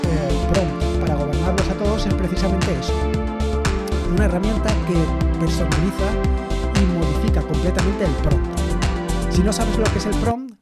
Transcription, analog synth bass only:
\new Staff \with { instrumentName = "Analog synth bass" } { \clef bass \time 4/4 \key d \dorian \tempo 4 = 116 d,16 r16 a,,16 d,16 d,16 r16 d,16 d,16 d,16 r16 d,16 d,16 d,,16 r16 d,16 d,,16 | d,16 r16 a,,16 d,16 d,16 r16 d,16 d,16 d,16 r16 d,16 d,16 d,,16 r16 d,16 d,,16 | c,16 r16 g,,16 c,16 c,16 r16 c,16 c,16 c,16 r16 c,16 c,16 g,,16 r16 c,16 g,,16 | c,16 r16 g,,16 c,16 c,16 r16 c,16 c,16 c,16 r16 c,16 c,16 c,16 r16 c,16 c,16 |
g,,16 r16 d,16 g,,16 g,,16 r16 g,,16 g,,16 g,,16 r16 g,,16 g,,16 g,16 r16 g,,16 g,16 | }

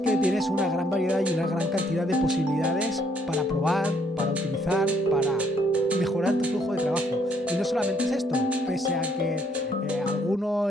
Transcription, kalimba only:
\new Staff \with { instrumentName = "Kalimba" } { \time 12/8 \key g \major \tempo 4. = 116 << { g''4 a''8 g''4 fis''8 b'8 c''4 d''4. | g''4 a''8 g''4 fis''4 a'4 b'4. | d''4 c''8 d''4 a'4 c''4 b'4. | fis''4 e''8 fis''4 c''4 e''4 d''4. |
g''4 fis''8 g''4 d''4 c''4 b'4. | } \\ { c'4 r8 c''4 c''8 r4 g4 g4 | c'4 r8 c''4 c''8 r4 e4 e4 | g4 r8 g'4 g'4 r8 g'4 g4 | b4 r8 b'4 b'4 r8 b'4 b4 |
c'4 r8 c''4 c''8 r4 g4 g4 | } >> }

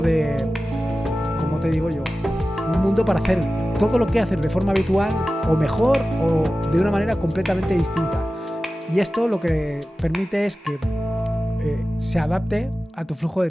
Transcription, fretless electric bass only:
\new Staff \with { instrumentName = "Fretless electric bass" } { \clef bass \time 4/4 \tempo 4 = 89 a,,2 e,,4 a,,4 | a,,2 a,,4 e,,8 e,,8 | a,,2 e,,4 a,,4 | r1 |
a,,2. r4 | }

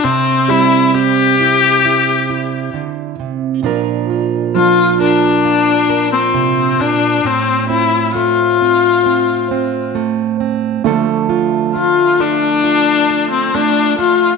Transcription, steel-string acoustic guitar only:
\new Staff \with { instrumentName = "Steel-string acoustic guitar" } { \time 4/4 \key f \major \tempo 4 = 67 << { r8 c'8 c'8 e'8 e'8 e'4. | <f d' f' bes'>8 f'8 d'8 bes'8 f'8 bes'4. | r8 c'8 a8 c'8 c'8 c'8 a8 c'8 | <f a f' a'>8 f'8 a8 a'8 f'8 a'8 a8 a8 | } \\ { c2. d8 c8 | bes,2. c8 bes,8 | a,1 | d1 | } >> }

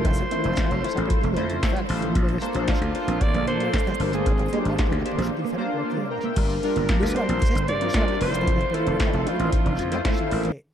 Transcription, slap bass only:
\new Staff \with { instrumentName = "Slap bass" } { \clef bass \time 4/4 \key f \major \tempo 4 = 114 f,,8 r16 f,,16 r16 f,,16 r16 a,,16 r16 f,,16 f,8 r8 a,,8 | bes,,8 r16 bes,,16 r16 d,16 r16 bes,,16 r16 bes,,16 bes,8 r8 g,,8 | aes,,8 r16 aes,,16 r16 d,16 r16 bes,,16 r2 | g,,8 r16 g,,16 r16 d,16 r16 bes,,16 r16 g,,16 g,8 r8 f,,8~ |
f,,8 r16 f,,16 r16 f,,16 r16 a,,16 r16 f,,16 f,8 r8 a,,8 | }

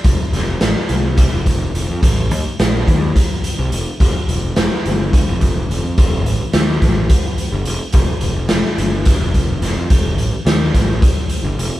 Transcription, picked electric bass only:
\new Staff \with { instrumentName = "Picked electric bass" } { \clef bass \time 7/8 \key f \mixolydian \tempo 4 = 107 f,,16 r16 f,,8 a,,16 r16 c,8. f,,8. f,,16 f,16 | a,,8 ees,16 r16 bes,,8 ees,8 r8. c,16 f,,16 r16 | f,,16 r16 f,,8 f,,16 r16 g,,8. f,,8. f,,16 f,16 | f,,8 a,,16 r16 ees,8 a,,8 r8. g,,16 f,,16 r16 |
f,,16 r16 f,,8 f,,16 r16 g,,8. f,,8. f,,16 f,16 | f,,8 a,,16 r16 ees,8 a,,8 r8. g,,16 f,,16 r16 | }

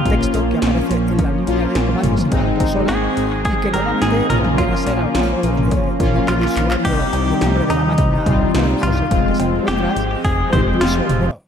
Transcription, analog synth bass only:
\new Staff \with { instrumentName = "Analog synth bass" } { \clef bass \time 4/4 \key bes \dorian \tempo 4 = 106 bes,,8 bes,,8 bes,,8 bes,,8. r16 bes,,8 bes,,8 g,,8 | aes,,8 aes,,8 aes,,8 aes,,8. r16 aes,,8 aes,,8 bes,,8~ | bes,,8 bes,,8 bes,,8 bes,,8. r16 bes,,8 bes,,8 bes,,8 | c,8 c,8 c,8 ees,8 c,8 c,8 c,8 c,8 |
f,,8 f,,8 f,,8 aes,,8 f,,8 f,,8 f,,8 f,,8 | }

